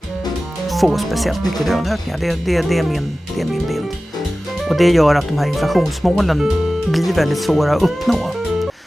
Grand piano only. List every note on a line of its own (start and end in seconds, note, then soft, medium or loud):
0.24 0.35 C#3 medium
0.24 0.35 F#3 medium
0.24 0.35 B3 medium
0.24 0.36 F4 medium
1.00 1.18 E3 medium
1.00 1.19 A3 medium
1.00 1.19 D4 medium
1.00 1.20 G4 medium
2.63 2.81 E3 medium
2.63 2.81 A3 medium
2.63 2.82 D4 medium
2.63 2.82 G4 medium
3.28 3.46 G3 medium
3.28 3.46 C4 medium
3.28 3.46 F4 medium
3.28 3.46 A#4 medium
3.61 3.78 E3 medium
3.61 3.79 A3 medium
3.61 3.79 D4 medium
3.61 3.80 G4 medium
4.13 4.24 E3 medium
4.13 4.24 A3 medium
4.13 4.25 D4 medium
4.13 4.25 G4 medium
4.78 4.88 E3 medium
4.78 4.89 A3 medium
4.78 4.89 D4 medium
4.78 4.89 A4 medium
5.21 5.39 E3 medium
5.21 5.40 A3 medium
5.21 5.40 D4 medium
5.21 5.40 G4 medium
5.54 5.72 F3 medium
5.54 5.72 A#3 medium
5.54 5.72 E4 medium
5.54 5.73 A4 medium
6.06 6.17 E3 medium
6.06 6.18 A3 medium
6.06 6.18 D4 medium
6.06 6.18 G4 medium
6.50 6.68 G3 medium
6.50 6.69 C4 medium
6.50 6.69 F4 medium
6.50 6.70 A#4 medium
7.15 7.33 D3 medium
7.15 7.33 G3 medium
7.15 7.34 C4 medium
7.15 7.34 F4 medium
7.47 7.96 E3 medium
7.47 7.96 A3 medium
7.47 7.96 D4 medium
7.47 7.97 E4 medium
8.44 8.62 F3 medium
8.44 8.63 A#3 medium
8.44 8.63 E4 medium
8.44 8.63 A4 medium